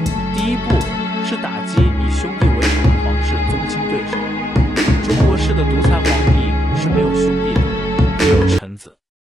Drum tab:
HH |x--x---x--------|----------------|----------------|----------------|
CP |----------------|--------x-------|------------x---|--------x-------|
SD |------r---------|------r-o-------|------r-----o--o|------r-o-------|
BD |------o---------|o-----o---o-----|----------o--o--|o-----o---o-----|

HH |----------------|
CP |------------x---|
SD |------r-----o-ro|
BD |------o---o--o--|